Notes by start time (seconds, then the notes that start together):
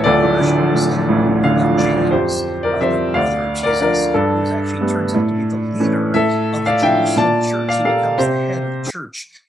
0.04 D1 D2 F4 A4 D5
0.23 A2
0.40 D3
0.57 F3
0.74 A2
0.91 F3
1.09 A1 A2
1.25 A2
1.44 D3 F5
1.61 F3
1.78 A2 D5
1.96 F3
2.11 F2 G4 C5
2.63 A#4 D5
2.81 F3 G3 C4 C5 E5
3.14 D2 D5 F5
3.63 A#4 D5
3.80 F3 D4 A#4 D5
4.14 G2 D4 A4
4.81 G3 A3 B3
5.14 A2
5.80 E3 A3 C#4
6.14 A2 A4 E5
6.66 D5 F5
6.82 F3 D4 E4 E5 G5
7.16 A#2 D5 A5
7.69 D5 F5
7.84 A#3 G4 A4 D5 F5
8.18 C3 G4 C5
8.86 C4 F4